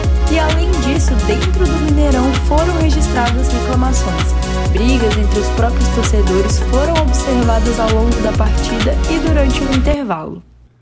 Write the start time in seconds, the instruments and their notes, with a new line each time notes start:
Already playing: analog synth pad G#3
0.04 detuned saw bass C#2, analog synth pad C#3 F3 F4 G#4, supersaw synth F4, kick, closed hi-hat, shaker
0.15 closed hi-hat, shaker
0.27 open hi-hat, ride, shaker
0.38 detuned saw bass C#2, supersaw synth F4 G#4 B4, closed hi-hat, shaker
0.50 kick, clap, closed hi-hat, shaker
0.62 closed hi-hat, shaker
0.73 detuned saw bass C#2, supersaw synth F4 G#4 C#5, open hi-hat, ride, shaker
0.85 closed hi-hat, shaker
0.96 kick, closed hi-hat, shaker
1.07 detuned saw bass C#2, supersaw synth F4 G#4 D#5, cross-stick, closed hi-hat, shaker
1.19 open hi-hat, ride, shaker
1.31 detuned saw bass C#2, supersaw synth F4 G#4 F5, cross-stick, closed hi-hat, shaker
1.42 kick, clap, closed hi-hat, shaker
1.54 detuned saw bass C#2, supersaw synth F4 G#4 D#5, closed hi-hat, shaker
1.65 open hi-hat, ride, shaker
1.77 closed hi-hat, shaker
1.88 detuned saw bass C#2, supersaw synth F4 G#4 C#5, kick, closed hi-hat, shaker
2.00 closed hi-hat, shaker
2.11 open hi-hat, ride, shaker
2.23 detuned saw bass C#2, supersaw synth F4 G#4 B4, closed hi-hat, shaker
2.34 kick, clap, closed hi-hat, shaker
2.46 closed hi-hat, shaker
2.58 detuned saw bass C#2, supersaw synth F4 G#4 C#5, open hi-hat, ride, shaker
2.69 closed hi-hat, shaker
2.81 kick, closed hi-hat, shaker
2.92 detuned saw bass C#2, supersaw synth F4 G#4 D#5, cross-stick, closed hi-hat, shaker
3.04 open hi-hat, ride, shaker
3.15 detuned saw bass C#2, supersaw synth F4 G#4 F5, cross-stick, closed hi-hat, shaker
3.27 kick, clap, closed hi-hat, shaker
3.38 detuned saw bass C#2, supersaw synth F4 G#4 D#5, closed hi-hat, shaker
3.50 open hi-hat, ride, shaker
3.62 closed hi-hat, shaker
3.73 detuned saw bass B1, analog synth pad C#3 F#3 B3 F#4 B4, supersaw synth F#4 B4 C#5, kick, closed hi-hat, shaker
3.85 closed hi-hat, shaker
3.96 open hi-hat, ride, shaker
4.07 detuned saw bass B1, supersaw synth F#4 B4 C#5, closed hi-hat, shaker
4.19 kick, clap, closed hi-hat, shaker
4.31 closed hi-hat, shaker
4.42 detuned saw bass B1, supersaw synth F#4 B4 C#5, open hi-hat, ride, shaker
4.54 closed hi-hat, shaker
4.65 kick, closed hi-hat, shaker
4.77 detuned saw bass B1, supersaw synth F#4 B4 D#5, cross-stick, closed hi-hat, shaker
4.88 open hi-hat, ride, shaker
5.00 detuned saw bass B1, supersaw synth F#4 B4 F#5, cross-stick, closed hi-hat, shaker
5.11 kick, clap, closed hi-hat, shaker
5.23 detuned saw bass B1, supersaw synth F#4 B4 D#5, closed hi-hat, shaker
5.35 open hi-hat, ride, shaker
5.46 closed hi-hat, shaker
5.58 detuned saw bass B1, supersaw synth F#4 B4 C#5, kick, closed hi-hat, shaker
5.69 closed hi-hat, shaker
5.81 open hi-hat, ride, shaker
5.92 detuned saw bass B1, supersaw synth F#4 B4 C#5, closed hi-hat, shaker
6.04 kick, clap, closed hi-hat, shaker
6.15 closed hi-hat, shaker
6.27 detuned saw bass B1, supersaw synth F#4 B4 C#5, cross-stick, open hi-hat, ride, shaker
6.38 closed hi-hat, shaker
6.50 kick, closed hi-hat, shaker
6.61 detuned saw bass B1, supersaw synth F#4 B4 D#5, cross-stick, closed hi-hat, shaker
6.73 detuned saw bass B1, supersaw synth F#4 B4 D#5, open hi-hat, ride, shaker
6.85 cross-stick, closed hi-hat, shaker
6.96 kick, clap, closed hi-hat, shaker
7.07 detuned saw bass B1, supersaw synth F#4 B4 D#5, closed hi-hat, shaker
7.19 open hi-hat, ride, shaker
7.31 closed hi-hat, shaker
7.41 detuned saw bass D#1, analog synth pad C#3 A#3 D#4, felt piano A#3 D#4 F#4 C#5, supersaw synth C#4 D#4 A#4 D#5, kick, closed hi-hat, crash, shaker
7.54 closed hi-hat, shaker
7.65 open hi-hat, ride, shaker
7.77 detuned saw bass D#1, supersaw synth C#4 D#4 F#4 A#4 C#5, closed hi-hat, shaker
7.88 kick, clap, closed hi-hat, shaker
8.00 closed hi-hat, shaker
8.10 detuned saw bass D#1, felt piano A#3 D#4 F#4 C#5, supersaw synth C#4 D#4 F#4 A#4 D#5, open hi-hat, ride, shaker
8.23 closed hi-hat, shaker
8.35 kick, closed hi-hat, shaker
8.46 detuned saw bass D#1, supersaw synth C#4 D#4 F#4 A#4 F5, cross-stick, closed hi-hat, shaker
8.58 open hi-hat, ride, shaker
8.69 detuned saw bass D#1, supersaw synth C#4 D#4 F#4 A#4 F#5, cross-stick, closed hi-hat, shaker
8.81 kick, clap, closed hi-hat, shaker
8.92 detuned saw bass D#1, supersaw synth C#4 D#4 F#4 A#4 F5, closed hi-hat, shaker
9.04 open hi-hat, ride, shaker
9.15 closed hi-hat, shaker
9.26 detuned saw bass D#1, felt piano A#3 D#4 F#4 C#5, supersaw synth C#4 D#4 F#4 A#4 D#5, kick, closed hi-hat, shaker
9.39 closed hi-hat, shaker
9.50 open hi-hat, ride, shaker
9.61 detuned saw bass D#1, supersaw synth C#4 D#4 F#4 A#4 C#5, closed hi-hat, shaker
9.73 kick, clap, closed hi-hat, shaker
9.85 closed hi-hat, shaker